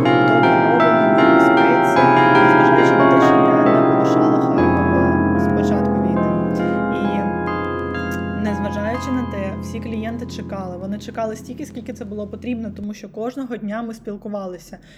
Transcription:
church bells
Already playing: C4
0.05 F5
0.43 C4 E4 G5
0.80 E5
1.18 C#4 F4 A#4 F5
1.57 G5
1.96 C4 G#5
2.16 F5
2.35 G5
2.78 F4 C5 F5
3.00 C#5
3.22 D#5
3.66 C4 G4 A#4 E5
4.58 F3 G#5
4.96 C4
5.35 F4
5.74 G#4
6.16 C5
6.60 F5
7.05 G#5
7.47 C6
7.94 F6
8.47 G#5
8.94 C6

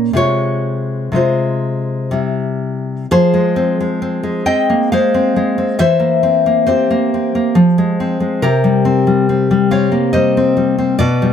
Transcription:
nylon-string guitar
Already playing: A#2 A#3 C#4 C#5
0.13 C3 G#3 F4 C#5
1.12 C3 G#3 F4
1.16 C5
2.11 C3 G3 E4
3.11 F3 G#4 C5
3.34 G#3
3.56 C4
3.80 G#3
4.02 C4
4.23 G#3
4.46 C4 D#5 G5
4.70 A#3
4.92 G#3 C5 F5
5.14 C4
5.36 G#3
5.58 C4
5.79 E3 C5 E5
6.00 A#3
6.23 C4
6.46 A#3
6.67 C4 G4 C5
6.90 A#3
7.14 C4
7.35 A#3
7.55 F3
7.78 G#3
8.00 C4
8.20 G#3
8.42 C3 G4 A#4
8.64 G3
8.85 C4
9.07 G3
9.29 C4
9.51 G3
9.71 C4 C#5 F5
9.92 A#3
10.13 G3 C5 D#5
10.37 C4
10.57 G3
10.78 C4
10.99 B2 B4 D5
11.22 G3

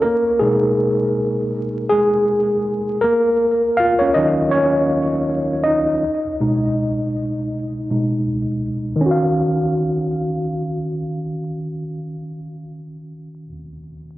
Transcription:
tine electric piano
0.02 A#3 A#4
0.39 B2 G#3 D#4 G#4
1.90 G#3 G#4
3.01 A#3 A#4
3.77 F4 F5
3.99 C#4 C#5
4.14 D#3 F#3 C#4 D#4 D#5
4.51 C#4 C#5
5.64 D#4 D#5
6.40 B2 G#3 D#4
7.90 B2 G#3 D#4
8.96 D#3
9.01 C#4
9.06 F#4
9.11 F5

